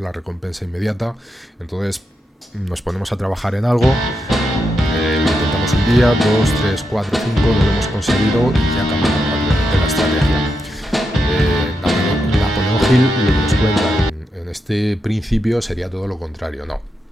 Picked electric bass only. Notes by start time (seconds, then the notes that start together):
3.84 A1
4.06 muted picked electric bass stroke
4.30 C2
4.55 A1
4.79 D#2
5.25 D2
5.73 A1
5.97 D#2
6.43 D2
7.37 D2
7.61 A1
7.84 muted picked electric bass stroke
8.08 C2
8.32 A1
8.55 D#2
9.02 D2
9.51 A1
9.74 D#2
10.21 D2
11.16 D2
11.39 D2
11.63 muted picked electric bass stroke
11.86 F2
12.10 D2
12.34 G#2
12.80 G2
13.28 D2
13.51 G#2
13.99 G2